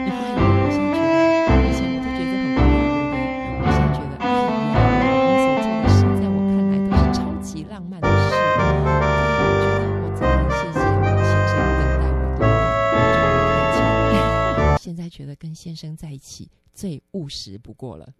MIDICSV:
0, 0, Header, 1, 6, 480
1, 0, Start_track
1, 0, Tempo, 546448
1, 1289, Time_signature, 4, 2, 24, 8
1, 12975, End_track
2, 0, Start_track
2, 0, Title_t, "Bandoneon"
2, 0, Program_c, 0, 23
2, 7052, Note_on_c, 0, 74, 98
2, 7058, Note_on_c, 0, 70, 79
2, 7274, Note_off_c, 0, 74, 0
2, 7277, Note_off_c, 0, 70, 0
2, 7299, Note_on_c, 0, 75, 108
2, 7300, Note_on_c, 0, 72, 80
2, 7518, Note_off_c, 0, 72, 0
2, 7518, Note_off_c, 0, 75, 0
2, 7539, Note_on_c, 0, 74, 88
2, 7540, Note_on_c, 0, 70, 72
2, 7645, Note_off_c, 0, 74, 0
2, 7646, Note_off_c, 0, 70, 0
2, 7774, Note_on_c, 0, 69, 68
2, 7781, Note_on_c, 0, 72, 82
2, 7883, Note_off_c, 0, 69, 0
2, 7899, Note_off_c, 0, 72, 0
2, 7907, Note_on_c, 0, 70, 73
2, 7909, Note_on_c, 0, 74, 90
2, 8582, Note_off_c, 0, 70, 0
2, 8583, Note_off_c, 0, 74, 0
2, 8974, Note_on_c, 0, 75, 94
2, 8984, Note_on_c, 0, 72, 70
2, 9081, Note_off_c, 0, 75, 0
2, 9089, Note_off_c, 0, 72, 0
2, 9215, Note_on_c, 0, 74, 89
2, 9232, Note_on_c, 0, 70, 71
2, 9322, Note_off_c, 0, 74, 0
2, 9334, Note_off_c, 0, 70, 0
2, 9443, Note_on_c, 0, 72, 92
2, 9469, Note_on_c, 0, 67, 67
2, 9552, Note_off_c, 0, 72, 0
2, 9572, Note_off_c, 0, 67, 0
2, 9684, Note_on_c, 0, 79, 100
2, 9711, Note_on_c, 0, 75, 79
2, 9739, Note_off_c, 0, 79, 0
2, 9760, Note_off_c, 0, 75, 0
2, 9803, Note_on_c, 0, 75, 94
2, 9832, Note_on_c, 0, 72, 77
2, 10489, Note_off_c, 0, 75, 0
2, 10503, Note_off_c, 0, 72, 0
2, 10901, Note_on_c, 0, 76, 109
2, 10912, Note_on_c, 0, 73, 84
2, 12783, Note_off_c, 0, 73, 0
2, 12801, Note_on_c, 0, 74, 93
2, 12823, Note_on_c, 0, 69, 73
2, 12869, Note_off_c, 0, 76, 0
2, 12975, Note_off_c, 0, 69, 0
2, 12975, Note_off_c, 0, 74, 0
2, 12975, End_track
3, 0, Start_track
3, 0, Title_t, "String section"
3, 0, Program_c, 1, 48
3, 331, Note_on_c, 1, 60, 74
3, 332, Note_on_c, 1, 64, 67
3, 336, Note_on_c, 1, 67, 88
3, 532, Note_off_c, 1, 60, 0
3, 532, Note_off_c, 1, 64, 0
3, 535, Note_off_c, 1, 67, 0
3, 1289, Note_on_c, 1, 59, 82
3, 1291, Note_on_c, 1, 60, 68
3, 1293, Note_on_c, 1, 69, 88
3, 1490, Note_off_c, 1, 59, 0
3, 1492, Note_off_c, 1, 60, 0
3, 1492, Note_off_c, 1, 69, 0
3, 2247, Note_on_c, 1, 59, 78
3, 2249, Note_on_c, 1, 60, 70
3, 2251, Note_on_c, 1, 69, 85
3, 2447, Note_off_c, 1, 59, 0
3, 2448, Note_off_c, 1, 60, 0
3, 2449, Note_off_c, 1, 69, 0
3, 3200, Note_on_c, 1, 60, 79
3, 3200, Note_on_c, 1, 66, 85
3, 3201, Note_on_c, 1, 62, 75
3, 3402, Note_off_c, 1, 60, 0
3, 3402, Note_off_c, 1, 62, 0
3, 3402, Note_off_c, 1, 66, 0
3, 4169, Note_on_c, 1, 60, 82
3, 4170, Note_on_c, 1, 62, 70
3, 4171, Note_on_c, 1, 66, 83
3, 4365, Note_off_c, 1, 60, 0
3, 4365, Note_off_c, 1, 62, 0
3, 4366, Note_off_c, 1, 66, 0
3, 5123, Note_on_c, 1, 59, 80
3, 5124, Note_on_c, 1, 62, 72
3, 5126, Note_on_c, 1, 67, 84
3, 5322, Note_off_c, 1, 59, 0
3, 5323, Note_off_c, 1, 62, 0
3, 5324, Note_off_c, 1, 67, 0
3, 6080, Note_on_c, 1, 59, 77
3, 6082, Note_on_c, 1, 62, 70
3, 6083, Note_on_c, 1, 67, 80
3, 6283, Note_off_c, 1, 59, 0
3, 6284, Note_off_c, 1, 62, 0
3, 6284, Note_off_c, 1, 67, 0
3, 12975, End_track
4, 0, Start_track
4, 0, Title_t, "Cello"
4, 0, Program_c, 2, 42
4, 0, Note_on_c, 2, 60, 85
4, 84, Note_on_c, 2, 59, 83
4, 97, Note_off_c, 2, 60, 0
4, 325, Note_on_c, 2, 60, 96
4, 338, Note_off_c, 2, 59, 0
4, 571, Note_on_c, 2, 62, 97
4, 584, Note_off_c, 2, 60, 0
4, 812, Note_on_c, 2, 64, 114
4, 825, Note_off_c, 2, 62, 0
4, 1301, Note_on_c, 2, 60, 96
4, 1314, Note_off_c, 2, 64, 0
4, 1759, Note_off_c, 2, 60, 0
4, 1764, Note_on_c, 2, 60, 94
4, 2257, Note_on_c, 2, 62, 101
4, 2270, Note_off_c, 2, 60, 0
4, 2736, Note_on_c, 2, 60, 87
4, 2750, Note_off_c, 2, 62, 0
4, 3088, Note_off_c, 2, 60, 0
4, 3695, Note_on_c, 2, 59, 104
4, 3931, Note_on_c, 2, 57, 96
4, 3944, Note_off_c, 2, 59, 0
4, 4160, Note_on_c, 2, 59, 115
4, 4173, Note_off_c, 2, 57, 0
4, 4405, Note_on_c, 2, 60, 120
4, 4418, Note_off_c, 2, 59, 0
4, 4890, Note_on_c, 2, 57, 105
4, 4903, Note_off_c, 2, 60, 0
4, 5136, Note_on_c, 2, 55, 98
4, 5149, Note_off_c, 2, 57, 0
4, 6573, Note_off_c, 2, 55, 0
4, 11364, Note_on_c, 2, 69, 104
4, 11616, Note_on_c, 2, 68, 100
4, 11629, Note_off_c, 2, 69, 0
4, 11845, Note_on_c, 2, 69, 105
4, 11859, Note_off_c, 2, 68, 0
4, 12324, Note_off_c, 2, 69, 0
4, 12333, Note_on_c, 2, 69, 89
4, 12664, Note_off_c, 2, 69, 0
4, 12975, End_track
5, 0, Start_track
5, 0, Title_t, "Grand piano"
5, 0, Program_c, 3, 0
5, 319, Note_on_c, 3, 48, 81
5, 321, Note_on_c, 3, 52, 68
5, 323, Note_on_c, 3, 31, 84
5, 323, Note_on_c, 3, 43, 93
5, 324, Note_on_c, 3, 55, 69
5, 327, Note_on_c, 3, 64, 88
5, 526, Note_off_c, 3, 48, 0
5, 527, Note_off_c, 3, 52, 0
5, 528, Note_off_c, 3, 31, 0
5, 528, Note_off_c, 3, 43, 0
5, 528, Note_off_c, 3, 55, 0
5, 530, Note_off_c, 3, 64, 0
5, 1290, Note_on_c, 3, 48, 91
5, 1292, Note_on_c, 3, 36, 88
5, 1292, Note_on_c, 3, 57, 67
5, 1292, Note_on_c, 3, 59, 73
5, 1294, Note_on_c, 3, 64, 86
5, 1491, Note_off_c, 3, 48, 0
5, 1492, Note_off_c, 3, 36, 0
5, 1492, Note_off_c, 3, 57, 0
5, 1492, Note_off_c, 3, 59, 0
5, 1493, Note_off_c, 3, 64, 0
5, 2250, Note_on_c, 3, 48, 94
5, 2251, Note_on_c, 3, 57, 71
5, 2254, Note_on_c, 3, 59, 69
5, 2255, Note_on_c, 3, 36, 94
5, 2256, Note_on_c, 3, 64, 88
5, 2449, Note_off_c, 3, 48, 0
5, 2449, Note_off_c, 3, 57, 0
5, 2451, Note_off_c, 3, 36, 0
5, 2451, Note_off_c, 3, 59, 0
5, 2452, Note_off_c, 3, 64, 0
5, 3027, Note_on_c, 3, 35, 54
5, 3084, Note_off_c, 3, 35, 0
5, 3090, Note_on_c, 3, 36, 65
5, 3146, Note_off_c, 3, 36, 0
5, 3158, Note_on_c, 3, 37, 79
5, 3208, Note_on_c, 3, 50, 95
5, 3210, Note_off_c, 3, 37, 0
5, 3213, Note_on_c, 3, 38, 94
5, 3213, Note_on_c, 3, 57, 71
5, 3214, Note_on_c, 3, 60, 72
5, 3217, Note_on_c, 3, 66, 92
5, 3407, Note_off_c, 3, 50, 0
5, 3408, Note_off_c, 3, 38, 0
5, 3408, Note_off_c, 3, 57, 0
5, 3409, Note_off_c, 3, 60, 0
5, 3410, Note_off_c, 3, 66, 0
5, 4163, Note_on_c, 3, 50, 83
5, 4167, Note_on_c, 3, 57, 72
5, 4169, Note_on_c, 3, 60, 73
5, 4170, Note_on_c, 3, 45, 92
5, 4171, Note_on_c, 3, 33, 98
5, 4174, Note_on_c, 3, 66, 89
5, 4362, Note_off_c, 3, 50, 0
5, 4364, Note_off_c, 3, 57, 0
5, 4365, Note_off_c, 3, 60, 0
5, 4366, Note_off_c, 3, 33, 0
5, 4366, Note_off_c, 3, 45, 0
5, 4368, Note_off_c, 3, 66, 0
5, 5123, Note_on_c, 3, 50, 82
5, 5128, Note_on_c, 3, 31, 90
5, 5128, Note_on_c, 3, 55, 72
5, 5130, Note_on_c, 3, 43, 94
5, 5131, Note_on_c, 3, 67, 92
5, 5132, Note_on_c, 3, 59, 72
5, 5322, Note_off_c, 3, 50, 0
5, 5325, Note_off_c, 3, 31, 0
5, 5325, Note_off_c, 3, 43, 0
5, 5325, Note_off_c, 3, 55, 0
5, 5326, Note_off_c, 3, 59, 0
5, 5326, Note_off_c, 3, 67, 0
5, 6076, Note_on_c, 3, 50, 92
5, 6078, Note_on_c, 3, 38, 91
5, 6078, Note_on_c, 3, 55, 71
5, 6079, Note_on_c, 3, 59, 72
5, 6080, Note_on_c, 3, 67, 83
5, 6282, Note_off_c, 3, 38, 0
5, 6282, Note_off_c, 3, 50, 0
5, 6282, Note_off_c, 3, 55, 0
5, 6282, Note_off_c, 3, 59, 0
5, 6283, Note_off_c, 3, 67, 0
5, 7049, Note_on_c, 3, 55, 72
5, 7050, Note_on_c, 3, 43, 85
5, 7050, Note_on_c, 3, 50, 70
5, 7051, Note_on_c, 3, 58, 71
5, 7052, Note_on_c, 3, 31, 85
5, 7054, Note_on_c, 3, 67, 81
5, 7250, Note_off_c, 3, 55, 0
5, 7251, Note_off_c, 3, 43, 0
5, 7251, Note_off_c, 3, 50, 0
5, 7251, Note_off_c, 3, 58, 0
5, 7252, Note_off_c, 3, 31, 0
5, 7253, Note_off_c, 3, 67, 0
5, 7514, Note_on_c, 3, 50, 70
5, 7527, Note_off_c, 3, 50, 0
5, 7528, Note_on_c, 3, 55, 64
5, 7534, Note_on_c, 3, 38, 83
5, 7535, Note_on_c, 3, 50, 84
5, 7542, Note_on_c, 3, 58, 66
5, 7552, Note_on_c, 3, 67, 81
5, 8213, Note_off_c, 3, 55, 0
5, 8216, Note_off_c, 3, 38, 0
5, 8216, Note_off_c, 3, 50, 0
5, 8220, Note_off_c, 3, 58, 0
5, 8225, Note_off_c, 3, 67, 0
5, 8239, Note_on_c, 3, 50, 75
5, 8251, Note_on_c, 3, 55, 72
5, 8255, Note_on_c, 3, 43, 91
5, 8256, Note_on_c, 3, 31, 89
5, 8263, Note_on_c, 3, 58, 68
5, 8272, Note_on_c, 3, 67, 78
5, 8928, Note_off_c, 3, 50, 0
5, 8933, Note_off_c, 3, 55, 0
5, 8935, Note_off_c, 3, 43, 0
5, 8936, Note_off_c, 3, 31, 0
5, 8939, Note_off_c, 3, 58, 0
5, 8944, Note_off_c, 3, 67, 0
5, 8965, Note_on_c, 3, 51, 81
5, 8966, Note_on_c, 3, 55, 72
5, 8967, Note_on_c, 3, 36, 93
5, 8968, Note_on_c, 3, 48, 86
5, 8970, Note_on_c, 3, 60, 73
5, 8971, Note_on_c, 3, 67, 82
5, 9168, Note_off_c, 3, 51, 0
5, 9169, Note_off_c, 3, 55, 0
5, 9170, Note_off_c, 3, 36, 0
5, 9170, Note_off_c, 3, 48, 0
5, 9171, Note_off_c, 3, 60, 0
5, 9172, Note_off_c, 3, 67, 0
5, 9432, Note_on_c, 3, 51, 74
5, 9444, Note_on_c, 3, 55, 66
5, 9448, Note_on_c, 3, 31, 87
5, 9449, Note_on_c, 3, 43, 85
5, 9455, Note_on_c, 3, 60, 67
5, 9465, Note_on_c, 3, 67, 80
5, 10123, Note_off_c, 3, 51, 0
5, 10129, Note_off_c, 3, 55, 0
5, 10131, Note_off_c, 3, 31, 0
5, 10131, Note_off_c, 3, 43, 0
5, 10134, Note_off_c, 3, 60, 0
5, 10139, Note_off_c, 3, 67, 0
5, 10152, Note_on_c, 3, 51, 75
5, 10161, Note_on_c, 3, 55, 70
5, 10165, Note_on_c, 3, 48, 87
5, 10166, Note_on_c, 3, 36, 94
5, 10173, Note_on_c, 3, 60, 74
5, 10186, Note_on_c, 3, 67, 89
5, 10842, Note_off_c, 3, 51, 0
5, 10846, Note_off_c, 3, 55, 0
5, 10848, Note_off_c, 3, 48, 0
5, 10849, Note_off_c, 3, 36, 0
5, 10852, Note_off_c, 3, 60, 0
5, 10859, Note_off_c, 3, 67, 0
5, 10891, Note_on_c, 3, 52, 75
5, 10893, Note_on_c, 3, 33, 92
5, 10894, Note_on_c, 3, 57, 74
5, 10894, Note_on_c, 3, 61, 71
5, 10897, Note_on_c, 3, 45, 89
5, 10897, Note_on_c, 3, 69, 84
5, 11089, Note_off_c, 3, 52, 0
5, 11090, Note_off_c, 3, 33, 0
5, 11091, Note_off_c, 3, 57, 0
5, 11091, Note_off_c, 3, 61, 0
5, 11092, Note_off_c, 3, 45, 0
5, 11092, Note_off_c, 3, 69, 0
5, 11348, Note_on_c, 3, 52, 75
5, 11361, Note_on_c, 3, 57, 67
5, 11364, Note_on_c, 3, 28, 86
5, 11366, Note_on_c, 3, 40, 84
5, 11371, Note_on_c, 3, 61, 66
5, 11384, Note_on_c, 3, 69, 85
5, 12039, Note_off_c, 3, 52, 0
5, 12045, Note_off_c, 3, 57, 0
5, 12047, Note_off_c, 3, 28, 0
5, 12048, Note_off_c, 3, 40, 0
5, 12050, Note_off_c, 3, 61, 0
5, 12056, Note_off_c, 3, 69, 0
5, 12059, Note_on_c, 3, 52, 78
5, 12069, Note_on_c, 3, 57, 71
5, 12075, Note_on_c, 3, 33, 91
5, 12076, Note_on_c, 3, 45, 93
5, 12081, Note_on_c, 3, 61, 69
5, 12091, Note_on_c, 3, 69, 84
5, 12756, Note_off_c, 3, 52, 0
5, 12761, Note_off_c, 3, 57, 0
5, 12764, Note_off_c, 3, 33, 0
5, 12765, Note_off_c, 3, 45, 0
5, 12767, Note_off_c, 3, 61, 0
5, 12772, Note_off_c, 3, 69, 0
5, 12796, Note_on_c, 3, 54, 75
5, 12797, Note_on_c, 3, 50, 94
5, 12798, Note_on_c, 3, 38, 88
5, 12801, Note_on_c, 3, 57, 69
5, 12801, Note_on_c, 3, 62, 68
5, 12802, Note_on_c, 3, 69, 81
5, 12975, Note_off_c, 3, 38, 0
5, 12975, Note_off_c, 3, 50, 0
5, 12975, Note_off_c, 3, 54, 0
5, 12975, Note_off_c, 3, 57, 0
5, 12975, Note_off_c, 3, 62, 0
5, 12975, Note_off_c, 3, 69, 0
5, 12975, End_track
6, 0, Start_track
6, 0, Title_t, "Double bass"
6, 0, Program_c, 4, 43
6, 329, Note_on_c, 4, 31, 96
6, 531, Note_off_c, 4, 31, 0
6, 1292, Note_on_c, 4, 36, 108
6, 1492, Note_off_c, 4, 36, 0
6, 2255, Note_on_c, 4, 36, 103
6, 2451, Note_off_c, 4, 36, 0
6, 2976, Note_on_c, 4, 36, 62
6, 3200, Note_off_c, 4, 36, 0
6, 3205, Note_on_c, 4, 38, 109
6, 3404, Note_off_c, 4, 38, 0
6, 4168, Note_on_c, 4, 33, 107
6, 4365, Note_off_c, 4, 33, 0
6, 5122, Note_on_c, 4, 31, 105
6, 5322, Note_off_c, 4, 31, 0
6, 6088, Note_on_c, 4, 38, 103
6, 6287, Note_off_c, 4, 38, 0
6, 7055, Note_on_c, 4, 31, 101
6, 7254, Note_off_c, 4, 31, 0
6, 7536, Note_on_c, 4, 38, 105
6, 8217, Note_off_c, 4, 38, 0
6, 8252, Note_on_c, 4, 31, 94
6, 8934, Note_off_c, 4, 31, 0
6, 8975, Note_on_c, 4, 36, 101
6, 9173, Note_off_c, 4, 36, 0
6, 9463, Note_on_c, 4, 31, 108
6, 10138, Note_off_c, 4, 31, 0
6, 10178, Note_on_c, 4, 36, 100
6, 10854, Note_off_c, 4, 36, 0
6, 10898, Note_on_c, 4, 33, 102
6, 11093, Note_off_c, 4, 33, 0
6, 11365, Note_on_c, 4, 28, 109
6, 12047, Note_off_c, 4, 28, 0
6, 12085, Note_on_c, 4, 33, 94
6, 12769, Note_off_c, 4, 33, 0
6, 12809, Note_on_c, 4, 38, 107
6, 12975, Note_off_c, 4, 38, 0
6, 12975, End_track
0, 0, End_of_file